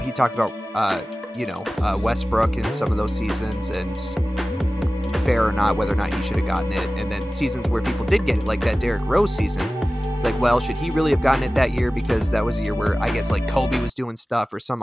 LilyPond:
<<
  \new Staff \with { instrumentName = "String section" } { \time 4/4 \key b \minor \tempo 4 = 138 <a e' d''>1 | <cis' d' b'>1~ | <cis' d' b'>1~ | <cis' d' b'>1~ |
<cis' d' b'>1 | <b g' a'>1~ | <b g' a'>1 | <a e' d''>1 | }
  \new Staff \with { instrumentName = "808-style bass" } { \clef bass \time 4/4 \key b \minor r1 | b,,4. b,,8 d8 b,,4.~ | b,,4. b,,8. fis,16 b,,8 b,,8 cis,16 b,,16 | b,,4 a,,8 b,,4 b,,4.~ |
b,,4. b,,4 b,,8 b,,8. b,,16 | g,,4. g,,8 b,8 g,,4.~ | g,,4. g,,8. d,16 g,,8 g,,8 a,,16 g,,16 | a,,4 g,,8 a,,4 a,,4. | }
  \new DrumStaff \with { instrumentName = "Drums" } \drummode { \time 4/4 hh8 hh16 hh16 hh4 <hc hh sn>8 hh16 ss16 hh32 hh32 hh32 hh32 <hh hho>16 <hc hh ss sn>16 | <cymc hh bd>4 hh8 <hh bd>8 <hc hh sn>8 <hh bd>8 hh8 <hc hh sn>8 | hh8 hh8 hh8 bd8 <hc hh sn>8 <hh bd>8 <hh bd>8 hh32 hh32 <hc hh bd ss sn>32 hh32 | <hh bd>4 hh8 <hh bd>8 <hc hh sn>8 <hh bd>8 hh8 <hc hh sn>8 |
hh8 hh16 hh16 hh8 bd8 <hc hh sn>8 <hh bd>16 ss16 <hh bd>32 hh32 hh32 hh32 <hh hho>16 <hc hh bd ss sn>16 | <hh bd>4 hh8 <hh bd>8 <hc hh sn>8 <hh bd>8 hh8 <hc hh sn>8 | hh8 hh8 hh8 bd8 <hc hh sn>8 <hh bd>8 <hh bd>8 hh32 hh32 <hc hh bd ss sn>32 hh32 | <hh bd>4 hh8 <hh bd>8 <hc hh sn>8 <hh bd>8 hh8 <hc hh sn>8 | }
>>